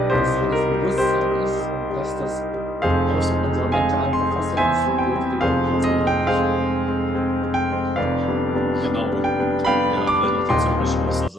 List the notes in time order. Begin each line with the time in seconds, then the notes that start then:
Already playing: B1 G3 D4 G4 B4 D5 D#5
0.10 C2 D#4 G4 C5
0.41 G3 D#4
0.52 A#4
0.71 G3 D#4
0.98 G3 D#4 G4 C5
1.31 G3 D#4
1.60 G3 D#4
1.89 G3 D#4
2.22 G3 D#4
2.54 G3 D#4
2.82 F1 F2 G#4 C5 F5
3.14 G#3 C4 D#4
3.44 G#3 C4 D#4
3.72 G#3 C4 D#4 D#5 F5 G#5
4.02 G#3 C4 D#4
4.13 C6
4.31 G#3 C4 D#4
4.57 E2 C5 E5 G#5
4.86 G3 C4 E4
4.98 G5
5.15 G3 C4 E4
5.41 F1 F2 G#4 C5 F5
5.72 G#3 C4
5.84 D#5
6.00 G#3 C4
6.07 G5
6.27 G#3 C4 G#4 C5 F5
6.58 G#3 C4
6.88 G#3 C4
7.15 G#3 C4
7.42 G#3 C4
7.54 G5
7.72 G#3 C4
7.96 F1 F2 B4 D5 F5
8.28 G3 B3 D4
8.55 G3 B3 D4
8.83 G3 B3 D4
9.12 G3 B3 D4
9.24 G5
9.39 G3 B3 D4
9.65 G3 B3 D4 F5 G5 B5
9.96 G3 B3 D4
10.07 D6
10.23 G3 B3 D4
10.49 D#1 D#2 D#5 G5 C6
10.79 G3 C4 D#4
11.06 G3 C4 D#4